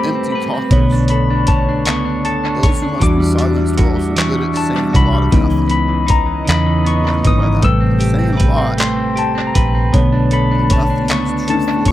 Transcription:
Already playing: brass ensemble E3 A3 C4 G4 A4, tine electric piano G3 C4 B4 C5 B5 D6, clean electric guitar A3 C4 G4 B4
0.15 clean electric guitar C4
0.32 clean electric guitar B4, tine electric piano B5
0.54 clean electric guitar C4
0.71 fingered electric bass B1, tine electric piano D3 A3 C#5, brass ensemble B3 D4 A4 C#5, clean electric guitar B3, kick, closed hi-hat
0.92 clean electric guitar D4
1.08 clean electric guitar A4, tine electric piano B5, closed hi-hat
1.30 clean electric guitar D4
1.47 clean electric guitar C#5, tine electric piano A5, kick, closed hi-hat
1.69 clean electric guitar D4
1.85 fingered electric bass C#2, clean electric guitar B3, tine electric piano C#6, clap, closed hi-hat
2.05 clean electric guitar D4
2.25 clean electric guitar A4, tine electric piano A5, closed hi-hat
2.44 clean electric guitar D4
2.63 fingered electric bass D#2, clean electric guitar C#5, tine electric piano C#6, kick, closed hi-hat
2.82 clean electric guitar D4
3.00 fingered electric bass E2, clean electric guitar E3, brass ensemble G3 F#4 E5, tine electric piano G3 D4 F#4 D6, kick, closed hi-hat
3.20 clean electric guitar G3
3.38 clean electric guitar D4, closed hi-hat
3.57 clean electric guitar G3
3.77 clean electric guitar F#4, kick, closed hi-hat
3.96 clean electric guitar G3
4.16 clean electric guitar E3, tine electric piano C#6, clap, closed hi-hat
4.36 clean electric guitar G3
4.54 clean electric guitar D4, tine electric piano A5, closed hi-hat
4.74 clean electric guitar G3
4.93 fingered electric bass C2, clean electric guitar F#4, tine electric piano B5, kick, closed hi-hat
5.13 clean electric guitar G3
5.32 fingered electric bass C#2, clean electric guitar C#3, tine electric piano E3 B3 D#4, brass ensemble E3 C#4 D#5, kick, closed hi-hat
5.50 clean electric guitar E3
5.68 clean electric guitar B3, tine electric piano B5, closed hi-hat
5.88 clean electric guitar E3
6.07 clean electric guitar D#4, tine electric piano A#5, kick, closed hi-hat
6.26 clean electric guitar E3
6.45 fingered electric bass E2, clean electric guitar C#3, tine electric piano B5, closed hi-hat
6.50 clap
6.66 clean electric guitar E3
6.85 clean electric guitar B3, tine electric piano C#6, closed hi-hat
7.04 clean electric guitar E3
7.23 fingered electric bass G#1, tine electric piano E3 B3 D#4 D#6, clean electric guitar D#4, kick, closed hi-hat
7.43 clean electric guitar E3
7.62 fingered electric bass A1, tine electric piano C3 G3 B4 E6, clean electric guitar A3, brass ensemble C4 A4 G5, kick, closed hi-hat
7.81 clean electric guitar C4
8.00 clean electric guitar G4, closed hi-hat
8.19 clean electric guitar C4
8.37 clean electric guitar B4, kick, closed hi-hat
8.57 clean electric guitar C4
8.78 clean electric guitar A3, tine electric piano C6, clap, closed hi-hat
8.96 clean electric guitar C4
9.16 clean electric guitar G4, tine electric piano A5, closed hi-hat
9.35 clean electric guitar C4
9.47 tine electric piano A#5
9.54 fingered electric bass A#1, clean electric guitar B4, tine electric piano B5, kick, closed hi-hat
9.75 clean electric guitar C4
9.93 fingered electric bass B1, tine electric piano D3 A3 C#5, clean electric guitar B3, brass ensemble B3 C#5 A5, kick, closed hi-hat
10.12 clean electric guitar D4
10.31 clean electric guitar A4, tine electric piano B5, closed hi-hat
10.51 clean electric guitar D4
10.70 clean electric guitar C#5, tine electric piano A5, kick, closed hi-hat
10.90 clean electric guitar D4
11.08 fingered electric bass C#2, clean electric guitar B3, tine electric piano C#6, clap, closed hi-hat
11.29 clean electric guitar D4
11.48 tine electric piano A3 C#4 D4 A5, clean electric guitar A4, closed hi-hat
11.68 clean electric guitar D4
11.85 fingered electric bass D#2, clean electric guitar C#5, kick, closed hi-hat

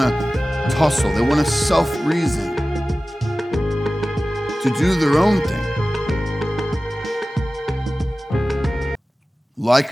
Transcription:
Already playing: grand piano F3 C4 C#4 G#4, alto saxophone G#4, string section G#4 F5 G#5
0.02 fingered electric bass A#1, finger snap, cross-stick, shaker
0.20 low bongo, shaker
0.34 fingered electric bass C2, alto saxophone C5, kick, high bongo, shaker
0.52 shaker
0.64 fingered electric bass C2, grand piano F3 C4 C#4, mid tom, low conga
0.69 grand piano G#4
0.84 finger snap, cross-stick, shaker
0.98 fingered electric bass C#2, alto saxophone A#4, finger snap, kick, cross-stick, low conga, shaker
1.15 shaker
1.30 finger snap, cross-stick, low bongo, shaker
1.47 alto saxophone G#4, finger snap, cross-stick, mid tom, high bongo, low bongo, shaker
1.62 kick, high bongo, shaker
1.79 shaker
1.93 alto saxophone F4, open hi-hat, high bongo, low bongo, shaker
2.11 finger snap, cross-stick, shaker
2.26 kick, low conga, shaker
2.43 shaker
2.57 fingered electric bass C#2, finger snap, cross-stick, shaker
2.75 low bongo, shaker
2.89 kick, high bongo, shaker
3.08 shaker
3.21 alto saxophone F4, mid tom, open hi-hat, low conga, shaker
3.39 finger snap, cross-stick, shaker
3.51 fingered electric bass G#1, grand piano D#3 A#3 B3, alto saxophone G#4, string section A#4 G#5 C6, finger snap, kick, cross-stick, low conga, shaker
3.56 grand piano G#4
3.61 grand piano C4
3.71 shaker
3.86 finger snap, cross-stick, low bongo
4.03 finger snap, cross-stick, high bongo, low bongo, shaker
4.17 alto saxophone G#4, kick, high bongo, shaker
4.35 shaker
4.49 open hi-hat, low bongo
4.67 finger snap, cross-stick, shaker
4.81 alto saxophone A#4, kick, low conga, shaker
4.99 shaker
5.13 fingered electric bass A#1, finger snap, cross-stick, shaker
5.31 low bongo, shaker
5.45 fingered electric bass A#1, alto saxophone C5, kick, high bongo, shaker
5.63 shaker
5.76 fingered electric bass G#1, alto saxophone G#4, mid tom, low conga
5.94 finger snap, cross-stick, shaker
6.06 fingered electric bass G#1, grand piano D#3 A#3 C4, alto saxophone A#4, string section G5, finger snap, kick, cross-stick, low conga, shaker
6.11 grand piano G#4
6.26 shaker
6.41 alto saxophone G#4, finger snap, cross-stick, low bongo
6.58 finger snap, cross-stick, high bongo, low bongo, shaker
6.73 alto saxophone A#4, kick, high bongo, shaker
6.90 shaker
7.04 open hi-hat, low bongo
7.22 finger snap, cross-stick, shaker
7.37 kick, low conga, shaker
7.54 shaker
7.68 fingered electric bass C2, finger snap, cross-stick, shaker
7.86 low bongo, shaker
8.00 kick, high bongo, shaker
8.18 shaker
8.30 fingered electric bass C#2, grand piano F3 C4 C#4, string section G#4 F5, alto saxophone G#4, mid tom, low conga
8.35 grand piano G#4
8.50 finger snap, cross-stick, shaker
8.64 alto saxophone A#4, finger snap, kick, cross-stick, low conga, shaker
8.81 shaker

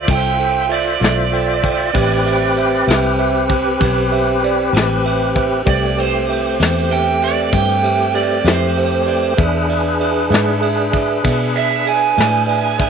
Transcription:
Already playing: tonewheel organ F4 C5 E5
0.07 fingered electric bass C2, tine electric piano F4 A4 C5 E5, electric slide guitar G5, kick, ride
0.39 tine electric piano F4 A4 C5 E5, ride
0.68 tine electric piano F4 A4 C5 E5, electric slide guitar D5, ride
1.00 fingered electric bass B1, tine electric piano F4 A4 C5 E5, electric slide guitar D5, ride
1.04 snare
1.32 tine electric piano F4 A4 C5 G5, ride
1.63 tine electric piano F4 A4 C5 G5, kick, ride
1.93 fingered electric bass A1, tonewheel organ C4 G4 B4, tine electric piano G4 B4 C5 E5, kick, ride
2.25 tine electric piano G4 B4 C5 E5, ride
2.56 tine electric piano G4 B4 C5 E5, ride
2.87 fingered electric bass C2, tine electric piano G4 B4 C5 E5, ride
2.91 snare
3.18 tine electric piano G4 B4 C5 E5, ride
3.48 tine electric piano G4 B4 C5 G5, kick, ride
3.79 fingered electric bass B1, tine electric piano G4 B4 C5 G5, kick, ride
3.84 snare
4.11 tine electric piano G4 B4 C5 E5, ride
4.43 tine electric piano G4 B4 C5 D5, ride
4.72 fingered electric bass A1, tine electric piano G4 B4 C5 G5, ride
4.77 snare
5.05 tine electric piano G4 B4 C5 E5, ride
5.35 tine electric piano G4 B4 C5 E5, kick, ride
5.65 fingered electric bass C2, tonewheel organ A3 C4 G4, tine electric piano G4 B4 C5 D5, kick, ride
5.69 electric slide guitar D5
5.96 tine electric piano G4 B4 C5 E5, ride
6.00 electric slide guitar C5
6.28 tine electric piano G4 B4 C5 E5, ride
6.59 fingered electric bass E2, tine electric piano G4 B4 C5 E5, snare, ride
6.89 tine electric piano G4 B4 C5 E5, electric slide guitar G5, ride
7.22 tine electric piano G4 B4 C5 E5, electric slide guitar D5, ride
7.52 fingered electric bass G2, tine electric piano G4 B4 C5 E5, electric slide guitar G5, kick, ride
7.83 tine electric piano G4 B4 C5 E5, ride
8.14 tine electric piano G4 B4 C5 E5, electric slide guitar D5, ride
8.44 fingered electric bass F2, tine electric piano G4 B4 C5 E5, electric slide guitar C5, snare, ride
8.77 tine electric piano G4 B4 C5 E5, ride
9.06 tine electric piano G4 B4 C5 D5, ride
9.37 fingered electric bass E2, tonewheel organ D4 G#4 B4, tine electric piano G#4 B4 D5 E5, kick, ride
9.68 tine electric piano G#4 B4 D5 E5, ride
9.99 tine electric piano G#4 B4 D5 E5, ride
10.29 fingered electric bass G#2, tine electric piano G#4 B4 D5 E5, ride
10.34 snare
10.61 tine electric piano G#4 B4 D5 E5, ride
10.92 tine electric piano G#4 B4 D5 E5, kick, ride
10.96 snare
11.23 fingered electric bass B2, tine electric piano G#4 B4 D5 E5, kick, snare, ride
11.55 tine electric piano G#4 B4 D5 E5, electric slide guitar E5, ride
11.85 tine electric piano G#4 B4 D5 E5, electric slide guitar G#5, ride
12.16 fingered electric bass A2, tine electric piano G#4 B4 D5 E5, ride
12.20 snare
12.46 tine electric piano G#4 B4 D5 E5, ride
12.78 tine electric piano G#4 B4 D5 E5, kick, ride

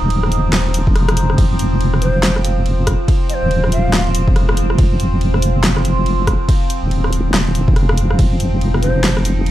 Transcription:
Already playing: synth drone F3 C4 D#4
0.02 wobble bass D#1
0.10 ride
0.23 cross-stick
0.32 closed hi-hat
0.53 wobble bass D#1, snare, clap, ride
0.74 closed hi-hat
0.87 wobble bass F1, kick
0.96 cross-stick, ride
1.09 cross-stick, closed hi-hat
1.17 closed hi-hat
1.30 cross-stick
1.38 wobble bass F1, synth drone F4, kick, ride
1.59 closed hi-hat
1.81 ride
1.94 cross-stick
2.02 ney C5, closed hi-hat
2.23 snare, clap, ride
2.36 cross-stick
2.45 closed hi-hat
2.66 ride
2.87 kick, cross-stick, closed hi-hat
3.08 kick, ride
3.29 ney D#5, closed hi-hat
3.34 ney C5
3.42 wobble bass D#1
3.51 ride
3.64 cross-stick
3.72 ney F5, closed hi-hat
3.93 wobble bass D#1, snare, clap, ride
4.15 closed hi-hat
4.28 wobble bass F1, kick
4.36 cross-stick, ride
4.49 cross-stick
4.57 closed hi-hat
4.70 cross-stick
4.78 wobble bass F1, kick, ride
5.00 closed hi-hat
5.21 ride
5.34 cross-stick
5.42 closed hi-hat
5.64 snare, clap, ride
5.77 cross-stick
5.85 closed hi-hat
6.06 ride
6.27 kick, cross-stick, closed hi-hat
6.49 kick, ride
6.70 closed hi-hat
6.83 wobble bass D#1
6.91 ride
7.04 cross-stick
7.13 closed hi-hat
7.34 wobble bass D#1, snare, clap, ride
7.55 closed hi-hat
7.68 wobble bass F1, kick
7.76 cross-stick, ride
7.89 cross-stick
7.98 closed hi-hat
8.11 cross-stick
8.19 wobble bass F1, synth drone D#4, kick, ride
8.40 closed hi-hat
8.61 ride
8.74 cross-stick
8.82 ney C5, closed hi-hat
9.04 snare, clap, ride
9.17 cross-stick
9.25 closed hi-hat
9.46 ride

